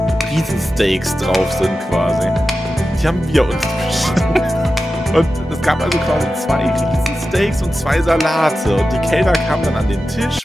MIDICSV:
0, 0, Header, 1, 6, 480
1, 0, Start_track
1, 0, Key_signature, 0, "minor"
1, 0, Tempo, 571429
1, 1610, Time_signature, 4, 2, 24, 8
1, 8728, End_track
2, 0, Start_track
2, 0, Title_t, "Synth texture"
2, 0, Program_c, 0, 99
2, 0, Note_on_c, 0, 59, 85
2, 0, Note_on_c, 0, 71, 88
2, 8728, Note_off_c, 0, 59, 0
2, 8728, Note_off_c, 0, 71, 0
2, 8728, End_track
3, 0, Start_track
3, 0, Title_t, "Kora"
3, 0, Program_c, 1, 46
3, 0, Note_on_c, 1, 57, 93
3, 0, Note_on_c, 1, 64, 65
3, 409, Note_on_c, 1, 55, 70
3, 889, Note_on_c, 1, 62, 74
3, 1029, Note_on_c, 1, 60, 91
3, 1125, Note_off_c, 1, 57, 0
3, 1129, Note_on_c, 1, 57, 75
3, 1145, Note_off_c, 1, 64, 0
3, 1265, Note_on_c, 1, 59, 84
3, 1315, Note_off_c, 1, 60, 0
3, 1358, Note_off_c, 1, 55, 0
3, 1368, Note_on_c, 1, 55, 71
3, 1606, Note_off_c, 1, 57, 0
3, 1609, Note_on_c, 1, 57, 93
3, 1748, Note_on_c, 1, 64, 71
3, 2300, Note_off_c, 1, 62, 0
3, 2319, Note_off_c, 1, 55, 0
3, 2329, Note_on_c, 1, 55, 70
3, 2811, Note_on_c, 1, 62, 74
3, 2830, Note_off_c, 1, 59, 0
3, 2949, Note_on_c, 1, 60, 99
3, 3046, Note_off_c, 1, 57, 0
3, 3049, Note_on_c, 1, 57, 72
3, 3064, Note_off_c, 1, 64, 0
3, 3189, Note_on_c, 1, 59, 89
3, 3240, Note_off_c, 1, 60, 0
3, 3280, Note_off_c, 1, 55, 0
3, 3290, Note_on_c, 1, 55, 72
3, 3525, Note_off_c, 1, 57, 0
3, 3529, Note_on_c, 1, 57, 102
3, 3668, Note_on_c, 1, 64, 71
3, 4222, Note_off_c, 1, 62, 0
3, 4240, Note_off_c, 1, 55, 0
3, 4250, Note_on_c, 1, 55, 76
3, 4728, Note_on_c, 1, 62, 70
3, 4755, Note_off_c, 1, 59, 0
3, 4868, Note_on_c, 1, 60, 101
3, 4966, Note_off_c, 1, 57, 0
3, 4969, Note_on_c, 1, 57, 75
3, 4984, Note_off_c, 1, 64, 0
3, 5108, Note_on_c, 1, 59, 89
3, 5158, Note_off_c, 1, 60, 0
3, 5200, Note_off_c, 1, 55, 0
3, 5210, Note_on_c, 1, 55, 69
3, 5445, Note_off_c, 1, 57, 0
3, 5448, Note_on_c, 1, 57, 98
3, 5590, Note_on_c, 1, 64, 71
3, 6139, Note_off_c, 1, 62, 0
3, 6159, Note_off_c, 1, 55, 0
3, 6169, Note_on_c, 1, 55, 74
3, 6652, Note_on_c, 1, 62, 71
3, 6673, Note_off_c, 1, 59, 0
3, 6789, Note_on_c, 1, 60, 98
3, 6886, Note_off_c, 1, 57, 0
3, 6890, Note_on_c, 1, 57, 73
3, 6906, Note_off_c, 1, 64, 0
3, 7027, Note_on_c, 1, 59, 84
3, 7078, Note_off_c, 1, 60, 0
3, 7122, Note_off_c, 1, 55, 0
3, 7132, Note_on_c, 1, 55, 69
3, 7366, Note_off_c, 1, 57, 0
3, 7370, Note_on_c, 1, 57, 94
3, 7412, Note_off_c, 1, 55, 0
3, 7510, Note_on_c, 1, 64, 73
3, 8063, Note_off_c, 1, 62, 0
3, 8093, Note_on_c, 1, 55, 71
3, 8572, Note_on_c, 1, 62, 74
3, 8593, Note_off_c, 1, 59, 0
3, 8728, Note_off_c, 1, 55, 0
3, 8728, Note_off_c, 1, 57, 0
3, 8728, Note_off_c, 1, 62, 0
3, 8728, Note_off_c, 1, 64, 0
3, 8728, End_track
4, 0, Start_track
4, 0, Title_t, "Fretless electric bass"
4, 0, Program_c, 2, 35
4, 0, Note_on_c, 2, 33, 79
4, 383, Note_off_c, 2, 33, 0
4, 410, Note_on_c, 2, 28, 76
4, 1344, Note_off_c, 2, 28, 0
4, 1609, Note_on_c, 2, 33, 87
4, 2303, Note_off_c, 2, 33, 0
4, 2329, Note_on_c, 2, 28, 78
4, 3023, Note_off_c, 2, 28, 0
4, 3051, Note_on_c, 2, 33, 88
4, 3504, Note_off_c, 2, 33, 0
4, 3528, Note_on_c, 2, 33, 90
4, 4223, Note_off_c, 2, 33, 0
4, 4250, Note_on_c, 2, 28, 79
4, 5184, Note_off_c, 2, 28, 0
4, 5449, Note_on_c, 2, 33, 89
4, 6143, Note_off_c, 2, 33, 0
4, 6170, Note_on_c, 2, 28, 79
4, 6863, Note_off_c, 2, 28, 0
4, 7268, Note_on_c, 2, 36, 85
4, 7353, Note_off_c, 2, 36, 0
4, 7371, Note_on_c, 2, 33, 88
4, 8064, Note_off_c, 2, 33, 0
4, 8090, Note_on_c, 2, 28, 81
4, 8728, Note_off_c, 2, 28, 0
4, 8728, End_track
5, 0, Start_track
5, 0, Title_t, "Cajon"
5, 75, Note_on_c, 9, 38, 75
5, 159, Note_off_c, 9, 38, 0
5, 308, Note_on_c, 9, 38, 77
5, 392, Note_off_c, 9, 38, 0
5, 411, Note_on_c, 9, 36, 78
5, 495, Note_off_c, 9, 36, 0
5, 889, Note_on_c, 9, 38, 62
5, 973, Note_off_c, 9, 38, 0
5, 1372, Note_on_c, 9, 36, 83
5, 1456, Note_off_c, 9, 36, 0
5, 1983, Note_on_c, 9, 38, 77
5, 2067, Note_off_c, 9, 38, 0
5, 2227, Note_on_c, 9, 38, 75
5, 2311, Note_off_c, 9, 38, 0
5, 2326, Note_on_c, 9, 36, 84
5, 2410, Note_off_c, 9, 36, 0
5, 2943, Note_on_c, 9, 38, 51
5, 3027, Note_off_c, 9, 38, 0
5, 3423, Note_on_c, 9, 36, 86
5, 3428, Note_on_c, 9, 38, 61
5, 3507, Note_off_c, 9, 36, 0
5, 3512, Note_off_c, 9, 38, 0
5, 3906, Note_on_c, 9, 38, 86
5, 3990, Note_off_c, 9, 38, 0
5, 4146, Note_on_c, 9, 38, 79
5, 4230, Note_off_c, 9, 38, 0
5, 4249, Note_on_c, 9, 36, 81
5, 4333, Note_off_c, 9, 36, 0
5, 4726, Note_on_c, 9, 38, 61
5, 4810, Note_off_c, 9, 38, 0
5, 5209, Note_on_c, 9, 36, 76
5, 5293, Note_off_c, 9, 36, 0
5, 5831, Note_on_c, 9, 38, 73
5, 5915, Note_off_c, 9, 38, 0
5, 6068, Note_on_c, 9, 38, 74
5, 6152, Note_off_c, 9, 38, 0
5, 6175, Note_on_c, 9, 36, 82
5, 6259, Note_off_c, 9, 36, 0
5, 6792, Note_on_c, 9, 38, 57
5, 6876, Note_off_c, 9, 38, 0
5, 7267, Note_on_c, 9, 38, 63
5, 7268, Note_on_c, 9, 36, 85
5, 7351, Note_off_c, 9, 38, 0
5, 7352, Note_off_c, 9, 36, 0
5, 7746, Note_on_c, 9, 38, 73
5, 7830, Note_off_c, 9, 38, 0
5, 7985, Note_on_c, 9, 38, 65
5, 8069, Note_off_c, 9, 38, 0
5, 8090, Note_on_c, 9, 36, 86
5, 8174, Note_off_c, 9, 36, 0
5, 8567, Note_on_c, 9, 38, 49
5, 8651, Note_off_c, 9, 38, 0
5, 8728, End_track
6, 0, Start_track
6, 0, Title_t, "Drums"
6, 68, Note_on_c, 9, 36, 93
6, 77, Note_on_c, 9, 82, 30
6, 152, Note_off_c, 9, 36, 0
6, 161, Note_off_c, 9, 82, 0
6, 173, Note_on_c, 9, 26, 101
6, 177, Note_on_c, 9, 82, 43
6, 257, Note_off_c, 9, 26, 0
6, 261, Note_off_c, 9, 82, 0
6, 316, Note_on_c, 9, 82, 21
6, 400, Note_off_c, 9, 82, 0
6, 418, Note_on_c, 9, 82, 75
6, 502, Note_off_c, 9, 82, 0
6, 549, Note_on_c, 9, 36, 88
6, 555, Note_on_c, 9, 82, 31
6, 633, Note_off_c, 9, 36, 0
6, 639, Note_off_c, 9, 82, 0
6, 657, Note_on_c, 9, 82, 40
6, 741, Note_off_c, 9, 82, 0
6, 794, Note_on_c, 9, 82, 22
6, 878, Note_off_c, 9, 82, 0
6, 896, Note_on_c, 9, 82, 76
6, 980, Note_off_c, 9, 82, 0
6, 1034, Note_on_c, 9, 82, 33
6, 1118, Note_off_c, 9, 82, 0
6, 1130, Note_on_c, 9, 26, 95
6, 1134, Note_on_c, 9, 82, 40
6, 1214, Note_off_c, 9, 26, 0
6, 1218, Note_off_c, 9, 82, 0
6, 1273, Note_on_c, 9, 82, 20
6, 1357, Note_off_c, 9, 82, 0
6, 1375, Note_on_c, 9, 82, 70
6, 1459, Note_off_c, 9, 82, 0
6, 1514, Note_on_c, 9, 82, 32
6, 1598, Note_off_c, 9, 82, 0
6, 1615, Note_on_c, 9, 82, 43
6, 1699, Note_off_c, 9, 82, 0
6, 1755, Note_on_c, 9, 82, 21
6, 1839, Note_off_c, 9, 82, 0
6, 1855, Note_on_c, 9, 82, 76
6, 1939, Note_off_c, 9, 82, 0
6, 1987, Note_on_c, 9, 36, 100
6, 1994, Note_on_c, 9, 82, 32
6, 2071, Note_off_c, 9, 36, 0
6, 2078, Note_off_c, 9, 82, 0
6, 2090, Note_on_c, 9, 26, 101
6, 2095, Note_on_c, 9, 82, 45
6, 2174, Note_off_c, 9, 26, 0
6, 2179, Note_off_c, 9, 82, 0
6, 2232, Note_on_c, 9, 82, 22
6, 2316, Note_off_c, 9, 82, 0
6, 2332, Note_on_c, 9, 82, 73
6, 2416, Note_off_c, 9, 82, 0
6, 2467, Note_on_c, 9, 36, 102
6, 2472, Note_on_c, 9, 82, 34
6, 2551, Note_off_c, 9, 36, 0
6, 2556, Note_off_c, 9, 82, 0
6, 2575, Note_on_c, 9, 82, 42
6, 2659, Note_off_c, 9, 82, 0
6, 2713, Note_on_c, 9, 82, 21
6, 2797, Note_off_c, 9, 82, 0
6, 2808, Note_on_c, 9, 36, 99
6, 2812, Note_on_c, 9, 82, 73
6, 2892, Note_off_c, 9, 36, 0
6, 2896, Note_off_c, 9, 82, 0
6, 2952, Note_on_c, 9, 82, 33
6, 3036, Note_off_c, 9, 82, 0
6, 3048, Note_on_c, 9, 26, 100
6, 3053, Note_on_c, 9, 82, 41
6, 3132, Note_off_c, 9, 26, 0
6, 3137, Note_off_c, 9, 82, 0
6, 3191, Note_on_c, 9, 82, 22
6, 3275, Note_off_c, 9, 82, 0
6, 3292, Note_on_c, 9, 82, 78
6, 3376, Note_off_c, 9, 82, 0
6, 3431, Note_on_c, 9, 82, 30
6, 3515, Note_off_c, 9, 82, 0
6, 3528, Note_on_c, 9, 36, 114
6, 3533, Note_on_c, 9, 82, 45
6, 3612, Note_off_c, 9, 36, 0
6, 3617, Note_off_c, 9, 82, 0
6, 3673, Note_on_c, 9, 82, 21
6, 3757, Note_off_c, 9, 82, 0
6, 3774, Note_on_c, 9, 82, 82
6, 3858, Note_off_c, 9, 82, 0
6, 3907, Note_on_c, 9, 36, 106
6, 3912, Note_on_c, 9, 82, 35
6, 3991, Note_off_c, 9, 36, 0
6, 3996, Note_off_c, 9, 82, 0
6, 4009, Note_on_c, 9, 26, 92
6, 4013, Note_on_c, 9, 82, 45
6, 4093, Note_off_c, 9, 26, 0
6, 4097, Note_off_c, 9, 82, 0
6, 4154, Note_on_c, 9, 82, 23
6, 4238, Note_off_c, 9, 82, 0
6, 4254, Note_on_c, 9, 82, 74
6, 4338, Note_off_c, 9, 82, 0
6, 4386, Note_on_c, 9, 36, 95
6, 4392, Note_on_c, 9, 82, 34
6, 4470, Note_off_c, 9, 36, 0
6, 4476, Note_off_c, 9, 82, 0
6, 4494, Note_on_c, 9, 82, 45
6, 4578, Note_off_c, 9, 82, 0
6, 4633, Note_on_c, 9, 82, 23
6, 4717, Note_off_c, 9, 82, 0
6, 4734, Note_on_c, 9, 82, 77
6, 4818, Note_off_c, 9, 82, 0
6, 4874, Note_on_c, 9, 82, 34
6, 4958, Note_off_c, 9, 82, 0
6, 4970, Note_on_c, 9, 26, 98
6, 4975, Note_on_c, 9, 82, 42
6, 5054, Note_off_c, 9, 26, 0
6, 5059, Note_off_c, 9, 82, 0
6, 5115, Note_on_c, 9, 82, 23
6, 5199, Note_off_c, 9, 82, 0
6, 5214, Note_on_c, 9, 82, 73
6, 5298, Note_off_c, 9, 82, 0
6, 5353, Note_on_c, 9, 82, 33
6, 5437, Note_off_c, 9, 82, 0
6, 5456, Note_on_c, 9, 82, 43
6, 5540, Note_off_c, 9, 82, 0
6, 5594, Note_on_c, 9, 82, 22
6, 5678, Note_off_c, 9, 82, 0
6, 5695, Note_on_c, 9, 82, 75
6, 5779, Note_off_c, 9, 82, 0
6, 5828, Note_on_c, 9, 36, 109
6, 5834, Note_on_c, 9, 82, 34
6, 5912, Note_off_c, 9, 36, 0
6, 5918, Note_off_c, 9, 82, 0
6, 5931, Note_on_c, 9, 26, 94
6, 5936, Note_on_c, 9, 82, 44
6, 6015, Note_off_c, 9, 26, 0
6, 6020, Note_off_c, 9, 82, 0
6, 6076, Note_on_c, 9, 82, 22
6, 6160, Note_off_c, 9, 82, 0
6, 6176, Note_on_c, 9, 82, 74
6, 6260, Note_off_c, 9, 82, 0
6, 6308, Note_on_c, 9, 36, 94
6, 6316, Note_on_c, 9, 82, 34
6, 6392, Note_off_c, 9, 36, 0
6, 6400, Note_off_c, 9, 82, 0
6, 6409, Note_on_c, 9, 36, 58
6, 6416, Note_on_c, 9, 82, 43
6, 6493, Note_off_c, 9, 36, 0
6, 6500, Note_off_c, 9, 82, 0
6, 6554, Note_on_c, 9, 82, 21
6, 6638, Note_off_c, 9, 82, 0
6, 6650, Note_on_c, 9, 36, 100
6, 6654, Note_on_c, 9, 82, 78
6, 6734, Note_off_c, 9, 36, 0
6, 6738, Note_off_c, 9, 82, 0
6, 6795, Note_on_c, 9, 82, 34
6, 6879, Note_off_c, 9, 82, 0
6, 6892, Note_on_c, 9, 26, 90
6, 6897, Note_on_c, 9, 82, 41
6, 6976, Note_off_c, 9, 26, 0
6, 6981, Note_off_c, 9, 82, 0
6, 7037, Note_on_c, 9, 82, 24
6, 7121, Note_off_c, 9, 82, 0
6, 7136, Note_on_c, 9, 82, 76
6, 7220, Note_off_c, 9, 82, 0
6, 7276, Note_on_c, 9, 82, 31
6, 7360, Note_off_c, 9, 82, 0
6, 7370, Note_on_c, 9, 36, 103
6, 7375, Note_on_c, 9, 82, 43
6, 7454, Note_off_c, 9, 36, 0
6, 7459, Note_off_c, 9, 82, 0
6, 7515, Note_on_c, 9, 82, 21
6, 7599, Note_off_c, 9, 82, 0
6, 7617, Note_on_c, 9, 82, 79
6, 7701, Note_off_c, 9, 82, 0
6, 7749, Note_on_c, 9, 36, 100
6, 7754, Note_on_c, 9, 82, 31
6, 7833, Note_off_c, 9, 36, 0
6, 7838, Note_off_c, 9, 82, 0
6, 7852, Note_on_c, 9, 26, 94
6, 7856, Note_on_c, 9, 82, 40
6, 7936, Note_off_c, 9, 26, 0
6, 7940, Note_off_c, 9, 82, 0
6, 7996, Note_on_c, 9, 82, 20
6, 8080, Note_off_c, 9, 82, 0
6, 8097, Note_on_c, 9, 82, 73
6, 8181, Note_off_c, 9, 82, 0
6, 8230, Note_on_c, 9, 36, 103
6, 8236, Note_on_c, 9, 82, 32
6, 8314, Note_off_c, 9, 36, 0
6, 8320, Note_off_c, 9, 82, 0
6, 8339, Note_on_c, 9, 82, 40
6, 8423, Note_off_c, 9, 82, 0
6, 8478, Note_on_c, 9, 82, 22
6, 8562, Note_off_c, 9, 82, 0
6, 8578, Note_on_c, 9, 82, 76
6, 8662, Note_off_c, 9, 82, 0
6, 8728, End_track
0, 0, End_of_file